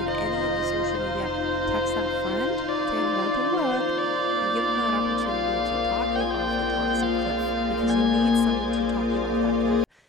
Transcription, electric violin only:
0.08 D#5
0.95 C5
2.68 D5
3.55 C5
3.98 D5
5.28 F5
6.16 G5
6.21 G#5
6.30 G5
7.03 F5
7.89 G#5
9.66 G#4

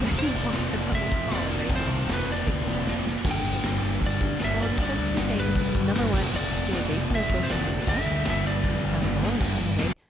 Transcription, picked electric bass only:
0.14 F1
0.34 F1
0.53 F1
0.72 F1
0.92 F1
1.12 F2
1.29 F1
1.69 F1
1.87 C2
2.07 F1
2.26 F1
2.47 D2
2.67 F1
2.86 F1
3.25 G1
3.43 G1
3.63 G1
3.82 G1
4.01 G1
4.21 G2
4.41 G1
4.77 G1
4.98 D2
5.17 G1
5.37 G1
5.55 F1
5.75 G1
5.94 G1
6.14 F1
6.32 F1
6.52 F1
6.71 F1
6.91 F1
7.10 F1
7.29 F2
7.50 F1
7.87 G1
8.06 D2
8.27 G1
8.45 G1
8.64 F1
8.84 G1
9.04 G1
9.41 G1
9.59 G1
9.79 F1

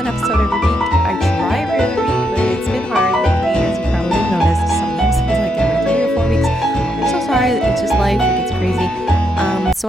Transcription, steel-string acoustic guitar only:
0.04 E2 B2 E3 G#3 B3 E4
0.21 E3 G#3 B3 E4
0.32 E3 G#3 B3 E4
0.50 E3 G#3 B3 E4
0.62 E2 B2 E3 G#3 B3 E4
0.80 E3 G#3 B3 E4
0.91 A2 E3 A3 C#4 E4
1.09 A3 C#4 E4
1.20 A2 E3 A3 C#4 E4
1.37 A3 C#4 E4
1.48 E3 A3 C#4 E4
1.66 A3 C#4 E4
1.78 A2 E3 A3 C#4 E4
1.95 A3 C#4 E4
2.07 B2 D#3 A3 B3 F#4
2.25 A3 B3 F#4
2.35 B2 D#3 A3 B3 F#4
2.54 A3 B3 F#4
2.65 D#3 A3 B3 F#4
2.83 A3 B3 F#4
2.95 B2 D#3 A3 B3 F#4
3.13 A3 B3 F#4
3.24 E2 B2 E3 G#3 B3 E4
3.42 E3 G#3 B3 E4
3.53 E2 B2 E3 G#3 B3 E4
3.71 E3 G#3 B3 E4
3.83 E3 G#3 B3 E4
4.00 E3 G#3 B3 E4
4.11 E2 B2 E3 G#3 B3 E4
4.29 E3 G#3 B3 E4
4.41 E2 B2 E3 G#3 B3 E4
4.58 E3 G#3 B3 E4
4.69 E2 B2 E3 G#3 B3 E4
4.87 E3 G#3 B3 E4
4.98 E3 G#3 B3 E4
5.16 E3 G#3 B3 E4
5.28 E2 B2 E3 G#3 B3 E4
5.46 E3 G#3 B3 E4
5.57 A2 E3 A3 C#4 E4
5.74 A3 C#4 E4
5.86 A2 E3 A3 C#4 E4
6.04 A3 C#4 E4
6.15 E3 A3 C#4 E4
6.33 A3 C#4 E4
6.45 A2 E3 A3 C#4 E4
6.62 A3 C#4 E4
6.74 A2 E3 A3 C#4 E4
6.92 A3 C#4 E4
7.04 A2 E3 A3 C#4 E4
7.21 A3 C#4 E4
7.33 E3 A3 C#4 E4
7.51 A3 C#4 E4
7.62 A2 E3 A3 C#4 E4
7.79 A3 C#4 E4
7.90 B2 D#3 A3 B3 F#4
8.08 A3 B3 F#4
8.20 B2 D#3 A3 B3 F#4
8.38 A3 B3 F#4
8.49 D#3 A3 B3 F#4
8.67 A3 B3 F#4
8.78 B2 D#3 A3 B3 F#4
8.95 A3 B3 F#4
9.07 E2 B2 E3 G#3 B3 E4
9.25 E3 G#3 B3 E4
9.37 E2 B2 E3 G#3 B3 E4
9.54 E3 G#3 B3 E4
9.66 E3 G#3 B3 E4

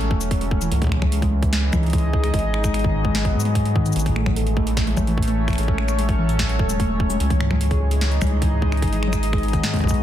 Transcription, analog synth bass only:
Already playing: A1
0.11 E1
0.72 C#2
1.73 C#2
2.34 G#1
3.35 G#2
3.96 A1
4.97 A1
5.58 A1
6.59 E1
7.20 C#2
8.22 C#2
8.82 G#1
9.84 B1

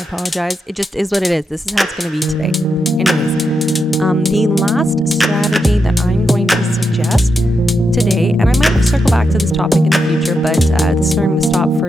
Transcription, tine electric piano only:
2.22 D#3
2.43 F#3
2.65 D#3
2.86 A#3
3.08 D#3
3.51 D#3
3.93 D#3
4.15 F#3
4.36 D#3
4.58 A#3
4.79 D#3
5.22 D#3
5.65 A#2
5.86 F3
6.08 A#2
6.29 G#3
6.51 A#2
6.93 A#2
7.37 A#2
7.58 F3
7.79 A#2
8.01 G#3
8.22 A#2
8.64 A#2
9.08 D#3
9.29 F#3
9.51 D#3
9.72 A#3
9.93 D#3
10.36 D#3
10.79 D#3
11.01 F#3
11.22 D#3
11.43 A#3
11.65 D#3

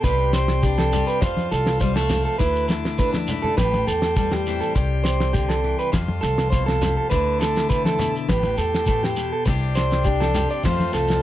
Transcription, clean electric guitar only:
0.04 B4
0.34 C5
0.63 G4
0.78 A4
1.07 B4
1.22 C5
1.51 A4
1.81 C5
1.96 A4
2.25 A4
2.38 B4
2.68 muted clean electric guitar stroke
2.99 B4
3.13 muted clean electric guitar stroke
3.42 A4
3.57 B4
3.87 A4
4.16 A4
4.32 G4
4.60 A4
4.75 muted clean electric guitar stroke
5.04 C5
5.33 G4
5.49 A4
5.79 B4
5.92 muted clean electric guitar stroke
6.21 A4
6.50 C5
6.66 A4
6.97 A4
7.10 B4
7.40 A4
7.70 B4
7.85 A4
8.29 B4
8.58 A4
8.87 A4
9.03 G4
9.33 A4
9.46 muted clean electric guitar stroke
9.75 C5
10.05 G4
10.20 A4
10.51 D5
10.65 C5
10.94 A4

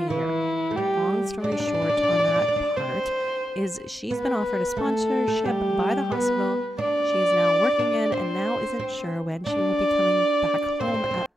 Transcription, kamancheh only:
0.02 F4
0.08 E4
0.75 G4
1.42 D5
2.76 C5
4.13 B4
4.78 A4
5.45 G4
6.12 B4
6.78 D5
8.05 D5
8.12 C5
9.46 D5
10.80 C5

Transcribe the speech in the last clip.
a year. Long story short, on that part, is she's been offered a sponsorship by the hospital she is now working in and now isn't sure when she will be coming back home at